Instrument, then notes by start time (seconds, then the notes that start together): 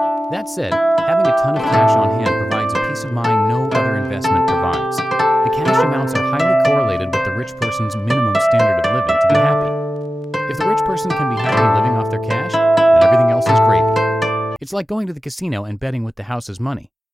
guzheng
Already playing: D4 E4 A4
0.71 E4
0.98 E4
1.25 G4
1.56 A3 C4
1.63 D4 E4
1.69 A2 G4
1.73 A4
2.26 C5
2.51 D5
2.75 C5
3.24 A4
3.71 C3 C5
4.24 A4
4.48 G4
4.73 G4
4.98 G4
5.11 C5
5.19 A4
5.65 C3 C5
6.15 D5
6.39 E5
6.65 D5
7.13 C5
7.62 D5
8.10 D5
8.35 E5
8.59 C5
8.84 D5
9.09 E5
9.29 D3
9.35 D5
10.34 C5
10.60 A4
11.10 G4
11.37 A5 C6
11.44 E5 G5
11.49 A2 C5 D5
11.57 A4
12.30 C5
12.53 E4
12.77 E4
13.01 G4
13.46 A2 A4
13.96 C5
14.22 D5